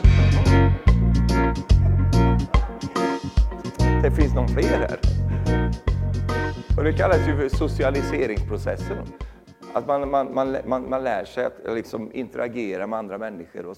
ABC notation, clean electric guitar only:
X:1
M:4/4
L:1/16
Q:"Swing 16ths" 1/4=72
K:F#
V:1 name="Clean electric guitar"
z2 [CEA] z3 [CEA] z3 [CEA] z3 [CEA] z | z2 [DFA] z3 [DFA] z3 [DFA] z3 [DFA] z | z2 [CEA] z3 [CEA] z3 [CEA] [CEA] z2 [CEA] z | z2 [B,DA] z3 [B,DA] z3 [B,DA] z3 [B,DA] z |]